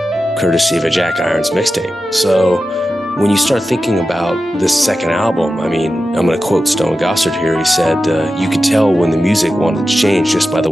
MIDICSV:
0, 0, Header, 1, 3, 480
1, 0, Start_track
1, 0, Tempo, 550459
1, 848, Time_signature, 6, 3, 24, 8
1, 9298, End_track
2, 0, Start_track
2, 0, Title_t, "Analog synth lead"
2, 0, Program_c, 0, 81
2, 0, Note_on_c, 0, 74, 94
2, 102, Note_on_c, 0, 76, 92
2, 116, Note_off_c, 0, 74, 0
2, 337, Note_off_c, 0, 76, 0
2, 342, Note_on_c, 0, 76, 98
2, 801, Note_off_c, 0, 76, 0
2, 833, Note_on_c, 0, 77, 96
2, 1078, Note_on_c, 0, 74, 89
2, 1091, Note_off_c, 0, 77, 0
2, 1315, Note_off_c, 0, 74, 0
2, 1321, Note_on_c, 0, 70, 92
2, 1791, Note_off_c, 0, 70, 0
2, 1791, Note_on_c, 0, 69, 92
2, 2010, Note_off_c, 0, 69, 0
2, 2036, Note_on_c, 0, 72, 83
2, 2265, Note_off_c, 0, 72, 0
2, 2278, Note_on_c, 0, 74, 84
2, 2730, Note_off_c, 0, 74, 0
2, 2767, Note_on_c, 0, 62, 89
2, 3007, Note_on_c, 0, 64, 94
2, 3020, Note_off_c, 0, 62, 0
2, 3232, Note_off_c, 0, 64, 0
2, 3237, Note_on_c, 0, 64, 97
2, 3689, Note_off_c, 0, 64, 0
2, 3722, Note_on_c, 0, 65, 103
2, 3949, Note_off_c, 0, 65, 0
2, 3960, Note_on_c, 0, 62, 89
2, 4205, Note_on_c, 0, 60, 100
2, 4218, Note_off_c, 0, 62, 0
2, 4691, Note_on_c, 0, 57, 87
2, 4704, Note_off_c, 0, 60, 0
2, 4924, Note_on_c, 0, 58, 85
2, 4937, Note_off_c, 0, 57, 0
2, 5396, Note_on_c, 0, 57, 86
2, 5409, Note_off_c, 0, 58, 0
2, 5634, Note_on_c, 0, 62, 92
2, 5647, Note_off_c, 0, 57, 0
2, 5874, Note_on_c, 0, 64, 95
2, 5887, Note_off_c, 0, 62, 0
2, 6121, Note_off_c, 0, 64, 0
2, 6129, Note_on_c, 0, 64, 112
2, 6575, Note_off_c, 0, 64, 0
2, 6586, Note_on_c, 0, 66, 114
2, 6844, Note_on_c, 0, 63, 101
2, 6857, Note_off_c, 0, 66, 0
2, 7071, Note_off_c, 0, 63, 0
2, 7076, Note_on_c, 0, 61, 113
2, 7528, Note_off_c, 0, 61, 0
2, 7550, Note_on_c, 0, 61, 89
2, 7781, Note_off_c, 0, 61, 0
2, 7797, Note_on_c, 0, 63, 99
2, 8280, Note_on_c, 0, 56, 87
2, 8294, Note_off_c, 0, 63, 0
2, 8511, Note_on_c, 0, 59, 95
2, 8524, Note_off_c, 0, 56, 0
2, 8745, Note_off_c, 0, 59, 0
2, 8750, Note_on_c, 0, 63, 104
2, 9264, Note_off_c, 0, 63, 0
2, 9298, End_track
3, 0, Start_track
3, 0, Title_t, "Tine electric piano"
3, 0, Program_c, 1, 4
3, 128, Note_on_c, 1, 60, 54
3, 129, Note_on_c, 1, 45, 62
3, 129, Note_on_c, 1, 55, 58
3, 132, Note_on_c, 1, 62, 54
3, 134, Note_on_c, 1, 64, 57
3, 135, Note_on_c, 1, 66, 65
3, 485, Note_off_c, 1, 45, 0
3, 485, Note_off_c, 1, 60, 0
3, 486, Note_off_c, 1, 55, 0
3, 487, Note_off_c, 1, 62, 0
3, 488, Note_off_c, 1, 64, 0
3, 489, Note_off_c, 1, 66, 0
3, 606, Note_on_c, 1, 45, 58
3, 607, Note_on_c, 1, 55, 51
3, 608, Note_on_c, 1, 62, 52
3, 609, Note_on_c, 1, 60, 53
3, 611, Note_on_c, 1, 64, 49
3, 619, Note_on_c, 1, 71, 62
3, 847, Note_off_c, 1, 45, 0
3, 848, Note_off_c, 1, 55, 0
3, 848, Note_off_c, 1, 62, 0
3, 849, Note_off_c, 1, 60, 0
3, 850, Note_off_c, 1, 64, 0
3, 854, Note_off_c, 1, 71, 0
3, 1091, Note_on_c, 1, 43, 65
3, 1092, Note_on_c, 1, 58, 56
3, 1095, Note_on_c, 1, 60, 55
3, 1100, Note_on_c, 1, 62, 61
3, 1101, Note_on_c, 1, 65, 57
3, 1101, Note_on_c, 1, 69, 70
3, 1447, Note_off_c, 1, 43, 0
3, 1447, Note_off_c, 1, 58, 0
3, 1449, Note_off_c, 1, 60, 0
3, 1451, Note_off_c, 1, 62, 0
3, 1452, Note_off_c, 1, 65, 0
3, 1452, Note_off_c, 1, 69, 0
3, 1569, Note_on_c, 1, 43, 63
3, 1573, Note_on_c, 1, 58, 55
3, 1578, Note_on_c, 1, 60, 61
3, 1580, Note_on_c, 1, 62, 59
3, 1584, Note_on_c, 1, 70, 68
3, 1585, Note_on_c, 1, 65, 62
3, 1926, Note_off_c, 1, 43, 0
3, 1928, Note_off_c, 1, 58, 0
3, 1930, Note_off_c, 1, 60, 0
3, 1932, Note_off_c, 1, 62, 0
3, 1933, Note_off_c, 1, 70, 0
3, 1934, Note_off_c, 1, 65, 0
3, 2058, Note_on_c, 1, 43, 63
3, 2059, Note_on_c, 1, 60, 57
3, 2059, Note_on_c, 1, 62, 57
3, 2061, Note_on_c, 1, 58, 58
3, 2064, Note_on_c, 1, 65, 58
3, 2068, Note_on_c, 1, 69, 71
3, 2410, Note_off_c, 1, 43, 0
3, 2411, Note_off_c, 1, 60, 0
3, 2411, Note_off_c, 1, 62, 0
3, 2412, Note_off_c, 1, 58, 0
3, 2414, Note_off_c, 1, 65, 0
3, 2416, Note_off_c, 1, 69, 0
3, 2522, Note_on_c, 1, 58, 61
3, 2523, Note_on_c, 1, 43, 63
3, 2529, Note_on_c, 1, 60, 63
3, 2532, Note_on_c, 1, 62, 59
3, 2533, Note_on_c, 1, 65, 62
3, 2536, Note_on_c, 1, 70, 71
3, 2883, Note_off_c, 1, 43, 0
3, 2883, Note_off_c, 1, 58, 0
3, 2886, Note_off_c, 1, 60, 0
3, 2888, Note_off_c, 1, 62, 0
3, 2888, Note_off_c, 1, 65, 0
3, 2890, Note_off_c, 1, 70, 0
3, 3001, Note_on_c, 1, 43, 76
3, 3004, Note_on_c, 1, 58, 61
3, 3005, Note_on_c, 1, 60, 72
3, 3007, Note_on_c, 1, 62, 67
3, 3010, Note_on_c, 1, 65, 63
3, 3013, Note_on_c, 1, 69, 78
3, 3251, Note_on_c, 1, 74, 56
3, 3362, Note_off_c, 1, 43, 0
3, 3362, Note_off_c, 1, 74, 0
3, 3363, Note_off_c, 1, 58, 0
3, 3363, Note_on_c, 1, 77, 54
3, 3364, Note_off_c, 1, 60, 0
3, 3365, Note_off_c, 1, 62, 0
3, 3367, Note_off_c, 1, 65, 0
3, 3368, Note_off_c, 1, 69, 0
3, 3477, Note_on_c, 1, 43, 66
3, 3478, Note_off_c, 1, 77, 0
3, 3483, Note_on_c, 1, 62, 62
3, 3485, Note_on_c, 1, 60, 57
3, 3487, Note_on_c, 1, 58, 64
3, 3488, Note_on_c, 1, 65, 58
3, 3489, Note_on_c, 1, 69, 78
3, 3490, Note_on_c, 1, 79, 58
3, 3713, Note_off_c, 1, 79, 0
3, 3723, Note_off_c, 1, 43, 0
3, 3726, Note_off_c, 1, 62, 0
3, 3727, Note_off_c, 1, 60, 0
3, 3728, Note_off_c, 1, 58, 0
3, 3729, Note_off_c, 1, 65, 0
3, 3729, Note_off_c, 1, 69, 0
3, 3954, Note_on_c, 1, 43, 66
3, 3958, Note_on_c, 1, 58, 55
3, 3958, Note_on_c, 1, 62, 56
3, 3960, Note_on_c, 1, 60, 56
3, 3964, Note_on_c, 1, 65, 57
3, 3968, Note_on_c, 1, 69, 74
3, 4319, Note_off_c, 1, 43, 0
3, 4320, Note_off_c, 1, 58, 0
3, 4321, Note_off_c, 1, 62, 0
3, 4322, Note_off_c, 1, 60, 0
3, 4324, Note_off_c, 1, 65, 0
3, 4326, Note_off_c, 1, 69, 0
3, 4433, Note_on_c, 1, 43, 68
3, 4436, Note_on_c, 1, 60, 66
3, 4439, Note_on_c, 1, 58, 61
3, 4440, Note_on_c, 1, 65, 56
3, 4442, Note_on_c, 1, 62, 60
3, 4445, Note_on_c, 1, 72, 78
3, 4798, Note_off_c, 1, 43, 0
3, 4800, Note_off_c, 1, 60, 0
3, 4801, Note_off_c, 1, 58, 0
3, 4802, Note_off_c, 1, 65, 0
3, 4803, Note_off_c, 1, 62, 0
3, 4804, Note_off_c, 1, 72, 0
3, 4912, Note_on_c, 1, 43, 72
3, 4914, Note_on_c, 1, 58, 65
3, 4914, Note_on_c, 1, 60, 64
3, 4916, Note_on_c, 1, 62, 68
3, 4921, Note_on_c, 1, 70, 78
3, 4922, Note_on_c, 1, 65, 62
3, 5278, Note_off_c, 1, 43, 0
3, 5278, Note_off_c, 1, 58, 0
3, 5278, Note_off_c, 1, 60, 0
3, 5280, Note_off_c, 1, 62, 0
3, 5282, Note_off_c, 1, 65, 0
3, 5282, Note_off_c, 1, 70, 0
3, 5384, Note_on_c, 1, 43, 71
3, 5388, Note_on_c, 1, 58, 63
3, 5392, Note_on_c, 1, 60, 63
3, 5395, Note_on_c, 1, 62, 61
3, 5397, Note_on_c, 1, 65, 64
3, 5399, Note_on_c, 1, 67, 76
3, 5754, Note_off_c, 1, 43, 0
3, 5756, Note_off_c, 1, 58, 0
3, 5758, Note_off_c, 1, 60, 0
3, 5759, Note_off_c, 1, 62, 0
3, 5760, Note_off_c, 1, 65, 0
3, 5761, Note_off_c, 1, 67, 0
3, 5879, Note_on_c, 1, 43, 67
3, 5886, Note_on_c, 1, 60, 62
3, 5888, Note_on_c, 1, 58, 64
3, 5890, Note_on_c, 1, 69, 72
3, 5891, Note_on_c, 1, 65, 63
3, 5892, Note_on_c, 1, 62, 59
3, 6241, Note_off_c, 1, 43, 0
3, 6245, Note_off_c, 1, 58, 0
3, 6245, Note_off_c, 1, 60, 0
3, 6246, Note_off_c, 1, 69, 0
3, 6247, Note_off_c, 1, 62, 0
3, 6247, Note_off_c, 1, 65, 0
3, 6361, Note_on_c, 1, 43, 66
3, 6362, Note_on_c, 1, 58, 58
3, 6364, Note_on_c, 1, 60, 55
3, 6366, Note_on_c, 1, 62, 55
3, 6366, Note_on_c, 1, 65, 52
3, 6372, Note_on_c, 1, 69, 69
3, 6605, Note_off_c, 1, 43, 0
3, 6606, Note_off_c, 1, 58, 0
3, 6607, Note_off_c, 1, 60, 0
3, 6608, Note_off_c, 1, 62, 0
3, 6608, Note_off_c, 1, 65, 0
3, 6610, Note_off_c, 1, 69, 0
3, 6835, Note_on_c, 1, 44, 68
3, 6837, Note_on_c, 1, 58, 60
3, 6838, Note_on_c, 1, 59, 62
3, 6843, Note_on_c, 1, 61, 61
3, 6846, Note_on_c, 1, 66, 79
3, 6847, Note_on_c, 1, 63, 65
3, 7199, Note_off_c, 1, 44, 0
3, 7200, Note_off_c, 1, 58, 0
3, 7200, Note_off_c, 1, 59, 0
3, 7203, Note_off_c, 1, 61, 0
3, 7204, Note_off_c, 1, 66, 0
3, 7205, Note_off_c, 1, 63, 0
3, 7316, Note_on_c, 1, 44, 73
3, 7320, Note_on_c, 1, 59, 62
3, 7323, Note_on_c, 1, 58, 63
3, 7330, Note_on_c, 1, 61, 63
3, 7331, Note_on_c, 1, 65, 75
3, 7332, Note_on_c, 1, 63, 65
3, 7679, Note_off_c, 1, 44, 0
3, 7681, Note_off_c, 1, 59, 0
3, 7682, Note_off_c, 1, 58, 0
3, 7686, Note_off_c, 1, 61, 0
3, 7687, Note_off_c, 1, 63, 0
3, 7687, Note_off_c, 1, 65, 0
3, 7796, Note_on_c, 1, 44, 66
3, 7797, Note_on_c, 1, 58, 64
3, 7800, Note_on_c, 1, 59, 63
3, 7804, Note_on_c, 1, 63, 63
3, 7808, Note_on_c, 1, 61, 63
3, 7808, Note_on_c, 1, 68, 73
3, 8159, Note_off_c, 1, 44, 0
3, 8159, Note_off_c, 1, 58, 0
3, 8161, Note_off_c, 1, 59, 0
3, 8163, Note_off_c, 1, 63, 0
3, 8165, Note_off_c, 1, 61, 0
3, 8165, Note_off_c, 1, 68, 0
3, 8280, Note_on_c, 1, 44, 64
3, 8280, Note_on_c, 1, 58, 62
3, 8282, Note_on_c, 1, 59, 58
3, 8285, Note_on_c, 1, 63, 62
3, 8287, Note_on_c, 1, 61, 62
3, 8292, Note_on_c, 1, 66, 74
3, 8641, Note_off_c, 1, 44, 0
3, 8641, Note_off_c, 1, 58, 0
3, 8642, Note_off_c, 1, 59, 0
3, 8643, Note_off_c, 1, 63, 0
3, 8644, Note_off_c, 1, 61, 0
3, 8647, Note_off_c, 1, 66, 0
3, 8758, Note_on_c, 1, 44, 71
3, 8762, Note_on_c, 1, 58, 57
3, 8764, Note_on_c, 1, 59, 62
3, 8764, Note_on_c, 1, 61, 58
3, 8768, Note_on_c, 1, 66, 71
3, 8772, Note_on_c, 1, 63, 59
3, 9120, Note_off_c, 1, 44, 0
3, 9122, Note_off_c, 1, 58, 0
3, 9123, Note_off_c, 1, 59, 0
3, 9123, Note_off_c, 1, 61, 0
3, 9125, Note_off_c, 1, 66, 0
3, 9127, Note_off_c, 1, 63, 0
3, 9245, Note_on_c, 1, 44, 63
3, 9246, Note_on_c, 1, 59, 53
3, 9248, Note_on_c, 1, 58, 54
3, 9248, Note_on_c, 1, 61, 53
3, 9255, Note_on_c, 1, 63, 53
3, 9258, Note_on_c, 1, 65, 70
3, 9298, Note_off_c, 1, 44, 0
3, 9298, Note_off_c, 1, 58, 0
3, 9298, Note_off_c, 1, 59, 0
3, 9298, Note_off_c, 1, 61, 0
3, 9298, Note_off_c, 1, 63, 0
3, 9298, Note_off_c, 1, 65, 0
3, 9298, End_track
0, 0, End_of_file